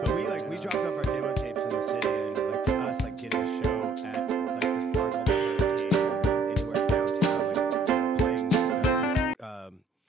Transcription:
0.06 D#4 G4 C5, kick, shaker
0.10 D5
0.25 D#4 G4 D5
0.39 shaker
0.57 shaker
0.71 D#4 G4 C5 D5, finger snap, shaker
1.04 D#4 G4 C5 D5, kick, shaker
1.22 D#4 G4 D5
1.37 kick, shaker
1.56 D#4 G4 D5
1.70 D#4 G4 C5 D5, shaker
1.87 D#4 G4 D5, shaker
2.02 D#4 G4 C5 D5, finger snap, shaker
2.35 D#4 G4 C5 D5, shaker
2.52 D#4 G4 D5
2.67 C4 F4 A4 C5, kick, shaker
2.84 C4 F4 C5
3.00 kick, shaker
3.18 shaker
3.31 C4 F4 A4 C5, finger snap, shaker
3.64 C4 F4 A4 C5, kick, shaker
3.81 C4 F4 C5
3.97 shaker
4.14 C4 F4 C5, finger snap
4.28 C4 F4 A4 C5, shaker
4.47 C4 F4 C5
4.61 C4 F4 A4 C5, finger snap, shaker
4.94 C4 F4 A4 C5, kick, shaker
5.11 C4 F4 C5, shaker
5.26 D4 G4 A#4 D5, kick, crash
5.59 D4 G4 A#4 D5, kick, shaker
5.77 shaker
5.91 D4 G4 A#4 D5, snare, tambourine, shaker
6.10 D4 G4 D5
6.24 D4 G4 A#4 D5, kick, shaker
6.56 kick, shaker
6.74 D4 G4 D5, snare
6.89 D4 G4 A#4 D5, kick, shaker
7.07 shaker
7.21 D4 G4 A#4 D5, snare, tambourine, shaker
7.39 D4 G4 D5
7.54 D4 G4 A#4 D5, shaker
7.71 G4 D5, shaker
7.75 D4
7.87 C4 F4 A4 C5, shaker
8.19 C4 F4 A4 C5, kick, shaker
8.37 shaker
8.51 C4 F4 A4 C5, snare, tambourine, shaker
8.70 C4 F4 C5
8.83 C4 F4 A4 C5, kick, shaker
9.03 D4
9.15 D#4, kick, shaker

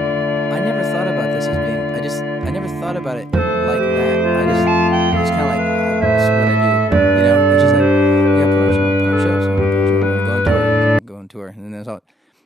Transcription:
Already playing: D3 A3 F4 D5
1.53 frame drum
2.43 frame drum
2.88 frame drum
3.33 F2 A3 A#4 C5, frame drum
3.38 A4
3.78 G4
4.24 F4
4.46 F5
4.67 A5
4.91 G5
5.12 A3 A#4 F5, frame drum
5.16 A4
5.57 B4
6.01 A2 C5 C#5 E5, frame drum
6.47 A4, frame drum
6.90 G2 D4 C5 D5, frame drum
6.95 B4
7.36 A4
7.80 G4 C5
8.24 B4 C5
8.69 B4 C5, frame drum
9.12 A4
9.57 G4, frame drum
10.01 B4, frame drum
10.46 A2 D4 A#4 D5, frame drum
10.51 A4

